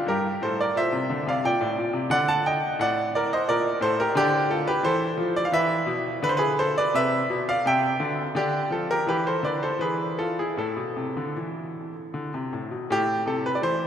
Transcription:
0.07 G2 G4 A#4
0.42 A2 A4 C5
0.61 A#4 D5
0.76 A#2 C5 E5
0.92 C3
1.10 D3
1.27 C3 D5 F5
1.44 A#2 D5 G5
1.61 A2
1.78 A#2
1.93 C3
2.10 D3 D5 F#5
2.28 F#5 A5
2.46 D#5 G5
2.79 A2 D5 F#5
3.15 A#4 D5
3.33 C5 D#5
3.48 A#2 A#4 D5
3.81 A2 A4 C5
4.00 G4 A#4
4.15 D3 D4 G4
4.51 F4 A4
4.68 G4 B4
4.83 E3 A4 C5
5.18 F3
5.36 D5
5.45 F5
5.52 E3 B4 E5
5.86 B2
6.22 D3 B4
6.29 C5
6.37 G#4 B4
6.59 A4 C5
6.78 B4 D5
6.94 C3 B4 E5
7.30 B2
7.49 D5 F5
7.65 C3 E5 G5
8.00 D3
8.35 D3 D4 G4
8.71 F3 F4 A4
8.91 G4 A#4
9.07 E3 G4 B4
9.27 A4 C5
9.43 D3 B4 D5
9.63 A4 C5
9.79 E3 G#4 B4
10.19 F4 A4
10.39 E4 G#4
10.57 A2 E4 A4
10.76 B2
10.96 C3
11.17 D3
11.36 E3
12.14 D3
12.34 C3
12.53 A2
12.71 B2
12.90 A2 A3 G4
13.26 C3 A4
13.46 B4
13.55 D5
13.62 E3 C5

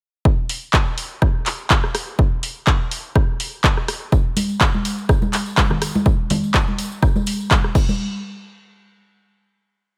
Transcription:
0.25 kick
0.49 open hi-hat
0.73 kick, clap
0.98 open hi-hat
1.22 kick, cross-stick
1.46 clap, open hi-hat
1.70 kick, clap
1.84 cross-stick
1.95 cross-stick, open hi-hat
2.19 kick
2.43 open hi-hat
2.67 kick, clap
2.91 open hi-hat
3.15 kick, cross-stick
3.40 open hi-hat
3.64 kick, clap
3.77 cross-stick
3.88 cross-stick, open hi-hat
4.12 kick, tambourine
4.36 open hi-hat, tambourine, high conga
4.49 tambourine
4.61 kick, clap, tambourine
4.74 high conga
4.85 open hi-hat, tambourine
4.98 tambourine
5.09 kick, cross-stick, tambourine
5.22 tambourine, high conga
5.33 clap, open hi-hat, tambourine
5.46 tambourine
5.57 kick, clap, tambourine, high conga
5.70 cross-stick, low conga
5.82 cross-stick, open hi-hat, tambourine
5.94 tambourine, high conga
6.06 kick, tambourine
6.30 open hi-hat, tambourine, high conga, low conga
6.44 tambourine
6.54 kick, clap, tambourine
6.68 high conga
6.78 open hi-hat, tambourine
6.92 tambourine
7.03 kick, cross-stick, tambourine
7.16 tambourine, high conga
7.26 open hi-hat, tambourine
7.40 tambourine
7.51 kick, clap, tambourine, high conga
7.64 cross-stick
7.75 kick, crash, tambourine
7.89 tambourine, high conga

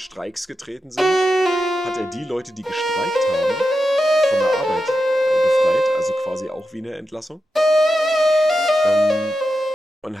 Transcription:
0.98 F#4
1.46 F4
2.67 A#4
3.15 C5
3.34 C#5
3.43 C5
3.50 A#4
3.60 C5
3.71 C#5
3.98 D#5
4.23 C#5
4.40 C5
4.53 A#4
4.65 A4
4.76 A#4
4.88 C5
7.56 D#5
8.50 F5
8.68 D#5
9.09 C#5
9.40 C5

